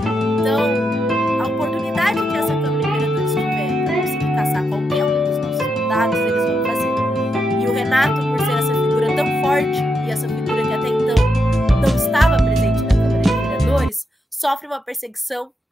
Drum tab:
HH |----------------|----------------|----------------|----------------|
SD |----------------|----------------|----------------|----------------|
BD |----------------|----------------|----------------|----------------|

HH |xxx-x-x-x-x-x-xx|
SD |----o-------o---|
BD |o--o--oo--o-----|